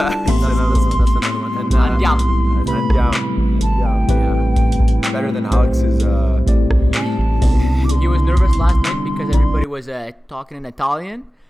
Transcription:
0.00 0.29 G3 medium
0.00 0.30 D4 medium
0.00 0.29 E4 medium
0.00 0.29 F4 medium
0.00 0.29 A4 medium
0.00 0.29 B4 medium
0.00 0.29 D5 medium
0.00 0.31 A5 medium
0.27 1.19 A1 loud
0.27 1.62 A2 medium
0.27 7.38 G3 medium
0.27 7.38 A3 medium
0.27 1.62 A3 medium
0.27 1.63 B3 loud
0.27 1.62 C4 medium
0.27 7.38 E4 loud
0.27 1.63 G4 medium
0.27 2.19 E5 medium
0.27 1.71 C6 loud
0.27 kick loud
0.27 closed hi-hat medium
0.27 crash medium
0.75 kick medium
0.75 closed hi-hat medium
0.91 closed hi-hat medium
0.99 kick medium
1.07 closed hi-hat medium
1.23 clap loud
1.23 closed hi-hat medium
1.70 2.62 B1 medium
1.70 2.60 A2 medium
1.70 2.60 A3 medium
1.70 2.61 B3 medium
1.70 2.61 C4 medium
1.70 2.61 G4 medium
1.70 2.63 C6 loud
1.70 kick medium
1.70 closed hi-hat medium
2.19 closed hi-hat medium
2.66 2.76 C2 soft
2.66 4.00 C3 medium
2.66 4.00 A3 medium
2.66 4.01 C4 medium
2.66 4.01 G4 medium
2.66 4.01 B4 medium
2.66 3.31 B5 loud
2.66 closed hi-hat medium
2.89 3.11 C2 medium
2.89 kick medium
2.89 cross-stick medium
3.13 clap loud
3.13 closed hi-hat medium
3.37 3.59 A1 medium
3.61 4.05 G#1 medium
3.61 3.87 A5 medium
3.61 closed hi-hat medium
3.86 5.28 G5 medium
4.08 5.00 A1 loud
4.08 5.43 A2 loud
4.08 5.43 A3 medium
4.08 5.43 C4 medium
4.08 5.43 G4 medium
4.08 5.44 B4 loud
4.08 kick loud
4.08 closed hi-hat medium
4.56 kick medium
4.56 closed hi-hat medium
4.72 closed hi-hat medium
4.80 kick medium
4.88 closed hi-hat medium
5.04 clap loud
5.04 closed hi-hat medium
5.51 6.43 B1 medium
5.51 6.41 A2 medium
5.51 6.41 A3 medium
5.51 6.41 C4 medium
5.51 6.42 G4 medium
5.51 6.42 C5 medium
5.51 kick medium
5.51 closed hi-hat medium
6.00 closed hi-hat medium
6.46 6.56 C2 medium
6.46 7.36 A2 medium
6.46 7.36 A3 medium
6.46 7.37 C4 medium
6.46 7.37 G4 medium
6.46 7.37 D5 medium
6.46 kick loud
6.46 closed hi-hat medium
6.70 6.92 C2 medium
6.70 kick medium
6.70 cross-stick medium
6.94 7.86 A5 medium
6.94 clap loud
6.94 closed hi-hat medium
7.18 7.40 A1 medium
7.41 8.81 C2 loud
7.41 9.21 C3 medium
7.41 9.64 D3 medium
7.41 9.64 G3 medium
7.41 9.22 B3 medium
7.41 9.21 C4 medium
7.41 9.64 D4 medium
7.41 9.21 D4 medium
7.41 9.64 E4 medium
7.41 9.22 E4 medium
7.41 9.33 D5 medium
7.41 kick loud
7.41 open hi-hat medium
7.84 7.93 D6 medium
7.89 9.33 C6 loud
7.89 closed hi-hat medium
8.37 kick medium
8.37 closed hi-hat medium
8.53 closed hi-hat medium
8.61 kick medium
8.69 closed hi-hat medium
8.85 clap loud
8.85 closed hi-hat medium
9.32 9.64 B1 loud
9.32 9.64 D3 medium
9.32 9.64 C4 medium
9.32 9.64 D4 medium
9.32 9.64 E4 medium
9.32 9.64 D5 medium
9.32 9.64 C6 loud
9.32 kick medium
9.32 closed hi-hat medium

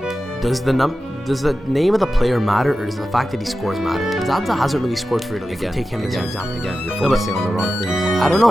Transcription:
0.01 0.51 F#2 medium
0.01 0.10 B4 loud
0.01 0.99 D5 medium
0.01 0.52 D5 medium
0.25 0.49 A4 medium
0.50 0.99 E2 medium
0.50 0.55 G4 medium
0.50 1.00 B4 medium
0.63 0.76 F#4 medium
0.74 1.00 E4 medium
1.00 1.78 F#2 medium
1.00 1.73 C#4 medium
1.00 1.52 B4 medium
1.00 1.73 C#5 soft
1.51 1.80 A#4 soft
1.99 2.45 B2 medium
1.99 2.25 B4 medium
1.99 2.50 D5 medium
1.99 2.93 D5 medium
2.23 2.50 G4 medium
2.48 2.96 A2 medium
2.48 2.74 F#4 medium
2.48 2.98 C#5 medium
2.73 2.96 E4 medium
2.96 3.44 G2 medium
2.96 3.04 D4 medium
2.96 3.92 B4 medium
2.96 3.43 D5 medium
3.21 3.29 C#4 medium
3.44 3.92 G3 medium
3.44 3.53 B3 medium
3.44 3.93 E5 medium
3.70 3.95 E4 loud
3.91 4.41 F#2 medium
3.91 4.19 A4 loud
3.91 4.94 C#5 medium
3.91 4.42 D5 medium
4.17 4.44 F#4 loud
4.41 4.94 F#2 medium
4.41 4.57 E4 medium
4.41 4.90 C#5 medium
4.55 4.66 D4 medium
4.67 4.75 C#4 medium
4.91 5.42 B2 medium
4.91 5.41 B3 medium
4.91 5.36 D5 medium
4.91 5.73 D5 medium
5.41 5.92 F#2 medium
5.41 5.49 E5 medium
5.67 5.91 F#5 medium
5.91 6.36 B2 loud
5.91 6.01 F#4 medium
5.91 6.00 D#5 medium
5.91 6.17 B6 medium
6.16 6.25 F#4 medium
6.16 6.25 D#5 medium
6.16 6.41 G#6 loud
6.40 6.84 B2 medium
6.40 6.50 F#4 medium
6.40 6.50 D#5 medium
6.40 6.66 F#6 loud
6.64 6.73 F#4 medium
6.64 6.74 D#5 medium
6.64 6.89 E6 loud
6.88 7.32 G#2 loud
6.88 6.97 B4 medium
6.88 6.98 D#5 medium
6.88 7.13 D#6 loud
7.12 7.20 B4 medium
7.12 7.21 D#5 medium
7.12 7.35 C#6 loud
7.36 7.80 G#2 loud
7.36 7.44 B4 medium
7.36 7.45 D#5 medium
7.36 7.44 B5 loud
7.59 7.69 B4 medium
7.59 7.70 D#5 medium
7.59 7.85 F#6 loud
7.83 8.35 F#2 loud
7.83 8.35 F#4 loud
7.83 8.35 D#5 loud
7.83 8.09 B6 loud
8.08 8.34 A#6 loud
8.32 8.42 E2 loud
8.32 8.42 C#4 loud
8.32 8.42 B4 loud
8.32 8.42 G#6 loud

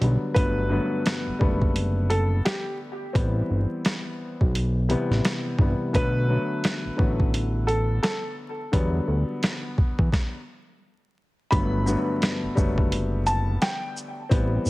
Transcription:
0.01 0.17 B1 loud
0.01 0.34 D3 medium
0.01 0.34 F#3 medium
0.01 0.34 G3 medium
0.01 0.35 B3 medium
0.01 closed hi-hat medium
0.34 0.80 G1 loud
0.34 0.68 G2 medium
0.34 0.68 D3 medium
0.34 0.69 F#3 medium
0.34 0.69 A3 medium
0.34 0.69 B3 loud
0.34 2.06 B4 loud
0.34 kick loud
0.34 closed hi-hat medium
0.69 1.35 G2 medium
0.69 1.36 D3 medium
0.69 1.36 F#3 medium
0.69 1.36 A3 medium
0.69 1.36 B3 loud
1.06 snare loud
1.06 closed hi-hat medium
1.27 1.32 F#1 soft
1.39 2.41 F#1 medium
1.39 3.03 D3 medium
1.39 3.03 G3 medium
1.39 3.04 A3 medium
1.39 3.04 B3 loud
1.39 kick medium
1.62 kick medium
1.76 closed hi-hat medium
2.10 2.41 A4 medium
2.10 closed hi-hat medium
2.45 2.77 G4 medium
2.45 snare loud
2.45 closed hi-hat medium
3.13 3.42 A1 loud
3.13 4.78 E3 medium
3.13 4.78 G3 medium
3.13 4.78 B3 loud
3.13 4.77 C4 medium
3.13 kick loud
3.13 closed hi-hat medium
3.50 3.66 G1 medium
3.85 snare loud
3.85 closed hi-hat medium
4.41 4.96 B1 medium
4.41 kick medium
4.55 closed hi-hat medium
4.89 5.54 C3 medium
4.89 5.55 E3 medium
4.89 5.55 G3 medium
4.89 5.55 B3 loud
4.89 closed hi-hat medium
5.11 5.21 A1 medium
5.11 snare soft
5.25 snare loud
5.25 closed hi-hat medium
5.59 5.75 G1 medium
5.59 5.92 C3 medium
5.59 5.92 E3 medium
5.59 5.92 G3 medium
5.59 5.93 B3 medium
5.59 kick medium
5.93 6.38 B1 loud
5.93 6.26 D3 medium
5.93 6.26 F#3 medium
5.93 6.27 A3 medium
5.93 6.27 B3 medium
5.93 7.65 B4 loud
5.93 kick loud
5.93 closed hi-hat medium
6.28 6.94 D3 medium
6.28 6.94 F#3 medium
6.28 6.94 A3 medium
6.28 6.95 B3 loud
6.64 snare loud
6.64 closed hi-hat medium
6.85 6.90 A1 soft
6.96 7.99 A1 medium
6.96 8.61 D3 medium
6.96 8.61 F#3 medium
6.96 8.61 A3 medium
6.96 8.62 B3 medium
6.96 kick medium
7.20 kick medium
7.34 closed hi-hat medium
7.67 7.99 A4 medium
7.67 closed hi-hat medium
8.03 8.34 A4 medium
8.03 snare loud
8.03 closed hi-hat medium
8.72 9.00 E2 loud
8.72 10.36 D3 medium
8.72 10.36 F#3 medium
8.72 10.36 G3 medium
8.72 10.37 B3 loud
8.72 kick loud
8.72 closed hi-hat medium
9.08 9.24 D2 medium
9.43 snare loud
9.43 closed hi-hat medium
9.78 kick medium
9.99 10.10 E2 medium
9.99 kick medium
10.12 kick loud
10.12 snare medium
11.51 11.96 G1 loud
11.51 11.84 G2 medium
11.51 11.85 D3 medium
11.51 11.85 F#3 medium
11.51 11.85 A3 medium
11.51 11.85 B3 loud
11.51 13.22 B5 loud
11.51 kick loud
11.51 closed hi-hat medium
11.86 12.52 G2 loud
11.86 12.52 D3 medium
11.86 12.52 F#3 medium
11.86 12.53 A3 medium
11.86 12.53 B3 loud
11.86 shaker medium
12.22 snare loud
12.22 closed hi-hat medium
12.43 12.49 F#1 soft
12.55 13.58 F#1 loud
12.55 14.20 D3 medium
12.55 14.20 F#3 medium
12.55 14.19 G3 loud
12.55 14.20 A3 medium
12.55 14.20 B3 loud
12.55 kick medium
12.55 shaker medium
12.78 kick medium
12.92 closed hi-hat medium
13.26 13.58 A5 medium
13.26 closed hi-hat medium
13.26 shaker medium
13.62 13.93 G5 medium
13.62 snare loud
13.62 closed hi-hat medium
13.97 shaker medium
14.29 14.59 A1 loud
14.29 14.70 E3 medium
14.29 14.70 G3 medium
14.29 14.70 B3 loud
14.29 14.70 C4 medium
14.29 kick loud
14.29 closed hi-hat medium
14.66 14.70 G1 medium
14.66 shaker medium

